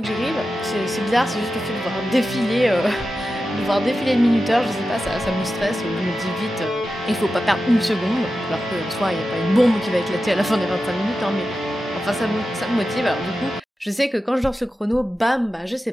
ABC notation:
X:1
M:4/4
L:1/8
Q:1/4=141
K:Ddor
V:1 name="Overdriven electric guitar"
[F,A,CF]4- [F,A,CF] [F,A,CF] [F,A,CF]2 | [C,G,CE]4- [C,G,CE] [C,G,CE] [C,G,CE]2 | [G,,D,G,B,D]4- [G,,D,G,B,D] [G,,D,G,B,D] [G,,D,G,B,D] [A,,E,A,^CE]- | [A,,E,A,^CE]4 [A,,E,A,CE] [A,,E,A,CE]2 z |
[F,A,CF]4- [F,A,CF] [F,A,CF] [F,A,CF]2 | [A,,E,A,^CE]4- [A,,E,A,CE] [A,,E,A,CE] [A,,E,A,CE]2 | [D,A,DF]2 [D,A,DF] [A,DF]3 [D,A,DF] [A,DF] | [F,A,CF]2 [F,A,CF] [A,CF]3 [F,A,CF] [A,CF] |]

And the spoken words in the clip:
que j'écrive. C'est bizarre c'est juste le fait de voir défiler euh, de défiler le minuteur je sais pas ça, ça me stresse ou je me dis vite euh, il faut pas perdre une seconde alors qu'en soi il y a pas une bombe qui va éclater à la fin des 25 minutes hein, mais enfin ça me, ça me motive. Alors du coup je sais que quand je lance le chrono bam bah je sais